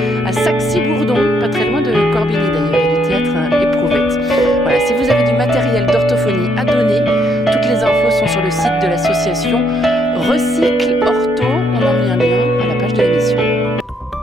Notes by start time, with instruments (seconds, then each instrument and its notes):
Already playing: clean electric guitar B2 A3 D4 F#4, felt piano A4
0.36 clean electric guitar D4, felt piano A4
0.76 clean electric guitar A3
1.15 clean electric guitar D4, felt piano G#4
1.55 clean electric guitar F#4, felt piano F#4
1.94 clean electric guitar E3 G#4, felt piano G#4
2.34 clean electric guitar D4
2.73 clean electric guitar G#4, felt piano B4
3.12 clean electric guitar B3
3.51 clean electric guitar D4, felt piano D5
3.91 clean electric guitar B3, felt piano D5
4.30 clean electric guitar D4, felt piano C#5
4.38 felt piano B4
4.45 felt piano C#5
4.70 clean electric guitar G#4, felt piano B4
5.10 clean electric guitar B2 A4, felt piano D5
5.49 clean electric guitar D4, felt piano E5
5.88 clean electric guitar A4, felt piano D5
6.28 clean electric guitar A3
6.67 clean electric guitar D4, felt piano D5
7.07 clean electric guitar A3, felt piano D5
7.47 clean electric guitar D4, felt piano E5
7.86 clean electric guitar A4, felt piano D5
8.25 clean electric guitar E3 G#4
8.59 felt piano G#5
8.65 clean electric guitar D4, felt piano F#5
9.05 clean electric guitar G#4, felt piano E5
9.44 clean electric guitar B3
9.83 clean electric guitar D4, felt piano E5
10.23 clean electric guitar B3
10.62 clean electric guitar D4, felt piano B4
11.02 felt piano A4
11.41 clean electric guitar B2 F#4
11.80 clean electric guitar D4, felt piano C#5
12.20 clean electric guitar F#4, felt piano B4
12.60 clean electric guitar A3
12.99 clean electric guitar D4, felt piano B4
13.38 clean electric guitar A3, felt piano A4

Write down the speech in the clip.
à Saxy-Bourdon, pas très loin de Corbigny d'ailleurs, et du théâtre Éprouvette. Voilà, si vous avez du matériel d'orthophonie à donner, toutes les infos sont sur le site de l'association Recycle Ortho. On a mis un lien à la page de l'émission.